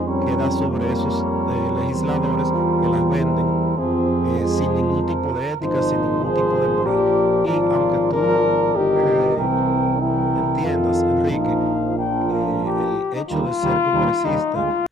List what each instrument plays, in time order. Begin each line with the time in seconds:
Already playing: tuba F2
0.06 trombone G3, french horn C#4, flugelhorn A#4, trumpet C#5
0.68 trombone G3, french horn A#3, flugelhorn A#4, trumpet C#5
1.91 tuba E2, trombone G3, french horn C4, flugelhorn A#4, trumpet C5
2.55 french horn F4
3.17 trombone G3, french horn E4, flugelhorn A#4, trumpet C5
3.78 tuba F2, trombone F3, french horn C4, flugelhorn G#4, trumpet C5
4.39 trombone F3, french horn G#3, flugelhorn G#4, trumpet C5
4.99 flugelhorn A#4
5.61 tuba G#1, trombone F3, french horn D#4, flugelhorn C5, trumpet C5
6.24 trombone F3, french horn G#4, trumpet C5, flugelhorn C5
6.85 tuba A#1, trombone F3, french horn G4, flugelhorn A#4, trumpet D5
7.47 tuba G#1, trombone F3, french horn F4, flugelhorn A#4, trumpet D5
8.12 trombone F3, french horn A#4, flugelhorn A#4, trumpet D5
8.76 tuba G1, trombone D#3, french horn G4, flugelhorn A#4, trumpet D#5
9.37 tuba C2, trombone E3, french horn C4, flugelhorn A#4, trumpet G5
10.01 trombone E3, french horn E4, flugelhorn A#4, trumpet G5
10.64 tuba F2, trombone D#3, french horn F4, flugelhorn A4, trumpet F5
11.30 tuba A#1, trombone F3, french horn D#4, flugelhorn A#4, trumpet F5
11.97 trombone F3, french horn D4, flugelhorn A#4, trumpet G5
12.32 trumpet F5
12.65 trumpet G4
13.15 trumpet D#4
13.29 tuba D#2, trombone G3, french horn A#3, flugelhorn D#4, trumpet F4
13.62 tuba D#2, trombone G3, french horn A#3, flugelhorn D#4
13.93 tuba D#2, trombone G3, french horn A#3, flugelhorn D#4
14.25 tuba D#2, trombone G3, french horn A#3, trumpet D#4, flugelhorn D#4
14.55 tuba D2, trombone G#3, french horn A#3, flugelhorn F4, trumpet F4